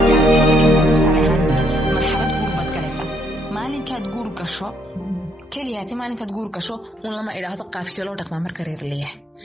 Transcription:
Already playing: D#1 D#2 D#3 G3 A#3 D#4 G4 A#4
0.08 D#4 D#5 D#6
0.43 A#3
0.78 D#3
1.49 C3 G3 C4 G4 C5 G5 G6
1.85 G3
2.21 D#3
2.56 C3
2.90 C4 D#5 D#6
3.26 G3
3.61 C3 D5 D6
4.32 C2 C3 C5 D#5 C6
4.67 G3
5.03 D#3
5.38 C3 F3
5.74 D#3 C4
6.08 D3 G3
6.44 C3 D#3
6.79 F3

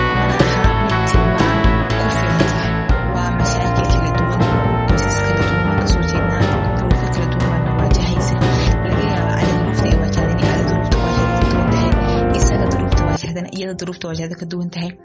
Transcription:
Already playing: B2 F#3 B3 D4 F#4 B4 D5 F#5 D6
0.14 B1 B2 F#3 B3 D4 F#4 B4
0.28 snare
0.33 G4
0.39 B1 B2 F#3 B3 D4 F#4 A4 B4, snare, clap, ride bell
0.63 A1 A2 E3 A3 C#4 E4 F#4 A4 C#5 E5 C#6, kick
0.89 A1 A2 E3 A3 C#4 E4 F#4 A4 C#5, ride bell
1.14 A1 A2 E3 A3 C#4 E4 F#4 A4 C#5, kick
1.38 A1 A2 E3 A3 C#4 E4 F#4 A4 C#5, snare, clap, ride bell
1.64 A1 A2 E3 A3 C#4 E4 F#4 A4 C#5, kick
1.83 B3
1.88 A1 A2 E3 A3 C#4 E4 F#4 A4 C#5, ride bell
2.13 A1 A2 E3 A3 C#4 E4 F#4 A4 C#5
2.29 snare
2.39 A1 A2 E3 A3 C#4 E4 F#4 A4 C#5, snare, clap, ride bell
2.63 A1 A2 E3 A3 C#4 E4 F#4 A4 C#5
2.89 A#1 A#2 A#3 C4 F4 A#4, kick, floor tom
3.15 A#1 C4 F4 A#4
3.39 A#1 A#3 C4 F4 A#4, floor tom
3.64 A#1 A#3 C4 F4 A#4
3.77 floor tom, mid tom
3.90 A#1 F4, kick
4.14 A#1 C4 F4 A#4, floor tom
4.36 A#1 A#3 C4 A4, mid tom
4.41 F3 F4 A#4, snare
4.52 floor tom, mid tom
4.64 A#1 A#3, mid tom
4.88 G1 G2 G3 A#3 D4 A#4, kick, floor tom
4.92 A4
5.14 G1 A#3 D4 A4
5.39 G1 G3 A#3 D4 A4, snare, floor tom
5.65 G2 A#3 D4 A4
5.77 floor tom, mid tom
5.89 E2 A4 A#4, kick
6.15 G1 A#3 D4 A4, floor tom
6.39 G1 G3 A#3 D4 A4, snare, mid tom
6.53 floor tom, mid tom
6.65 A#1 A#3, mid tom
6.89 B1 B2 F#3 B3 D4 F#4, kick, floor tom
7.14 B1 B3 D4 F#4, clap
7.40 B1 F#3 B3 D4 F#4, clap, floor tom
7.65 B1 B3 D4 F#4
7.79 floor tom, mid tom
7.91 B1 F#4, kick
8.16 B1 B3 D4 F#4, floor tom
8.41 B1 B2 F#3 B3 D4 F#4, snare, clap, mid tom
8.53 floor tom, mid tom
8.66 A1 A2 D3 A3 D4 F#4, kick, mid tom
8.90 A1 A2 D3 A3 D4 F#4, floor tom
9.16 A1 A3 D4 F#4, clap
9.41 A1 D3 A3 D4 F#4, snare, clap, floor tom
9.67 A2 A3 D4 F#4
9.79 floor tom, mid tom
9.91 G2 F#4, kick
10.16 A1 A3 D4 F#4, floor tom
10.40 A1 A2 D3 A3 D4 F#4, snare, clap, mid tom
10.54 floor tom, mid tom
10.66 A1 A3, mid tom
10.90 A#1 A#2 F3 A#3 C4 F4, kick, floor tom, crash
11.16 A#1 C4, floor tom
11.42 G1 A#3, kick, snare
11.54 floor tom
11.66 A#1 E4 F4, floor tom, mid tom
11.80 floor tom
11.91 G1 A#3 D4, kick, floor tom
12.05 floor tom
12.16 C4 F4
12.30 floor tom
12.41 A#1 C4 A#4, kick
12.54 mid tom
12.66 F#1 C4, floor tom
12.92 G1 G2 D3 G3 A#3 D4 G4, kick, floor tom

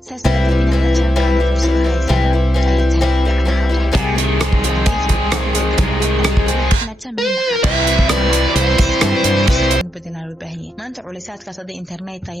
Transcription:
0.24 C2 C3 E3 G3 C4 E4
0.49 G3 C4 E4
0.72 E3 G3 C4 E4
0.94 G3 C4 E4
1.16 C3 E3 G3 C4 E4
1.40 G3 C4 E4
1.62 E3 G3 C4 E4
1.84 G3 C4 E4
2.08 C2 C3 E3 G3 C4 E4
2.33 G3 C4 E4
2.54 E3 G3 C4 E4
2.78 G3 C4 E4
3.01 C3 E3 G3 C4 E4
3.25 G3 C4 E4
3.45 E3 G3 C4 E4
3.69 G3 C4 E4
3.92 C2 C3 D#3 G#3 C4 G#4, kick, closed hi-hat
4.15 D#3 G#3 C4 G#4, closed hi-hat
4.39 D#3 G#3 C4 G#4, cross-stick, closed hi-hat
4.53 kick
4.63 G#3 C4 G#4, closed hi-hat
4.86 C3 D#3 G#3 C4 G#4, kick, closed hi-hat
5.09 G#3 C4 G#4, kick, closed hi-hat
5.30 D#3 G#3 C4 G#4, cross-stick, closed hi-hat
5.53 G#3 C4 G#4, closed hi-hat
5.77 C2 C3 D#3 G#3 C4 G#4, kick, closed hi-hat
6.00 D#3 G#3 C4 G#4, closed hi-hat
6.23 D#3 G#3 C4 G#4, cross-stick, closed hi-hat
6.37 kick
6.46 G#3 C4 G#4, closed hi-hat
6.71 kick, crash
7.18 C5
7.63 C2 C3 E3 G3 C4 E4 E5, kick, crash
7.86 G3 C4 E4, closed hi-hat
7.99 kick
8.09 C3 E3 G3 C4 E4 D5, cross-stick, closed hi-hat
8.33 C3 E3 G3 C4 E4, closed hi-hat
8.55 C2 E3 G3 C4 E4 C5, closed hi-hat
8.78 C2 G3 C4 E4 C5, kick, closed hi-hat
9.01 G2 C3 E3 G3 C4 E4, cross-stick, closed hi-hat
9.24 G2 G3 C4 E4, closed hi-hat
9.48 C2 C3 E3 G3 C4 E4 C5, kick, closed hi-hat
9.71 G3 C4 E4, closed hi-hat

